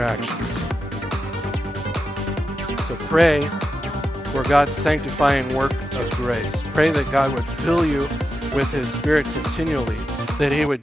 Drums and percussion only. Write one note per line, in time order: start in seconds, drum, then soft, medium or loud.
0.08 open hi-hat loud
0.19 closed hi-hat soft
0.29 snare medium
0.29 clap loud
0.29 closed hi-hat loud
0.39 snare medium
0.39 closed hi-hat soft
0.50 open hi-hat medium
0.57 snare loud
0.57 closed hi-hat soft
0.71 kick loud
0.71 closed hi-hat medium
0.81 closed hi-hat soft
0.91 open hi-hat loud
1.02 closed hi-hat soft
1.12 kick loud
1.12 clap loud
1.12 closed hi-hat loud
1.23 closed hi-hat soft
1.33 open hi-hat medium
1.44 closed hi-hat soft
1.54 kick loud
1.54 closed hi-hat medium
1.64 closed hi-hat soft
1.75 open hi-hat loud
1.85 closed hi-hat soft
1.96 kick loud
1.96 clap loud
1.96 closed hi-hat loud
2.06 closed hi-hat soft
2.16 open hi-hat medium
2.27 closed hi-hat soft
2.37 kick loud
2.37 closed hi-hat medium
2.48 closed hi-hat soft
2.58 open hi-hat loud
2.69 closed hi-hat soft
2.79 kick loud
2.79 clap loud
2.79 closed hi-hat loud
2.89 closed hi-hat soft
3.00 open hi-hat medium
3.10 closed hi-hat soft
3.21 kick loud
3.21 closed hi-hat medium
3.31 closed hi-hat soft
3.41 open hi-hat loud
3.52 closed hi-hat soft
3.62 kick loud
3.62 clap loud
3.62 closed hi-hat loud
3.73 closed hi-hat soft
3.83 open hi-hat loud
3.94 closed hi-hat soft
4.04 kick loud
4.04 closed hi-hat medium
4.14 closed hi-hat soft
4.25 open hi-hat loud
4.35 closed hi-hat soft
4.46 kick loud
4.46 clap loud
4.46 closed hi-hat loud
4.56 closed hi-hat soft
4.66 open hi-hat medium
4.77 closed hi-hat soft
4.87 kick loud
4.87 closed hi-hat medium
4.98 closed hi-hat soft
5.08 open hi-hat loud
5.19 closed hi-hat soft
5.29 kick loud
5.29 clap loud
5.29 closed hi-hat medium
5.39 closed hi-hat soft
5.50 open hi-hat loud
5.60 closed hi-hat soft
5.71 kick loud
5.71 closed hi-hat medium
5.81 closed hi-hat soft
5.91 open hi-hat loud
6.02 closed hi-hat soft
6.12 kick loud
6.12 clap loud
6.12 closed hi-hat medium
6.23 closed hi-hat soft
6.33 open hi-hat medium
6.44 closed hi-hat soft
6.54 kick loud
6.54 closed hi-hat medium
6.64 closed hi-hat soft
6.75 open hi-hat loud
6.85 closed hi-hat soft
6.96 kick loud
6.96 clap loud
6.96 closed hi-hat medium
7.06 closed hi-hat soft
7.16 open hi-hat loud
7.27 closed hi-hat soft
7.37 kick loud
7.37 closed hi-hat medium
7.37 ride medium
7.48 closed hi-hat soft
7.58 open hi-hat loud
7.58 ride medium
7.69 closed hi-hat soft
7.79 kick loud
7.79 clap loud
7.79 closed hi-hat loud
7.79 ride medium
7.89 closed hi-hat soft
8.00 open hi-hat medium
8.00 ride medium
8.10 closed hi-hat soft
8.21 kick loud
8.21 closed hi-hat medium
8.21 ride medium
8.31 closed hi-hat soft
8.41 open hi-hat loud
8.41 ride medium
8.52 closed hi-hat soft
8.62 kick loud
8.62 clap loud
8.62 closed hi-hat medium
8.62 ride medium
8.73 closed hi-hat soft
8.83 open hi-hat medium
8.83 ride medium
8.94 closed hi-hat soft
9.04 kick loud
9.04 closed hi-hat medium
9.04 ride medium
9.14 closed hi-hat soft
9.25 open hi-hat loud
9.25 ride medium
9.35 closed hi-hat soft
9.46 kick loud
9.46 clap loud
9.46 closed hi-hat loud
9.46 ride medium
9.56 closed hi-hat soft
9.66 open hi-hat medium
9.66 ride medium
9.77 closed hi-hat soft
9.87 kick loud
9.87 closed hi-hat medium
9.87 ride medium
9.98 closed hi-hat soft
10.08 open hi-hat loud
10.08 ride medium
10.19 closed hi-hat soft
10.29 kick loud
10.29 clap loud
10.29 closed hi-hat loud
10.29 ride medium
10.39 closed hi-hat soft
10.50 open hi-hat medium
10.50 ride medium
10.60 closed hi-hat soft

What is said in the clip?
actions. So pray for God's sanctifying work of grace. Pray that God would fill you with His Spirit continually, that He would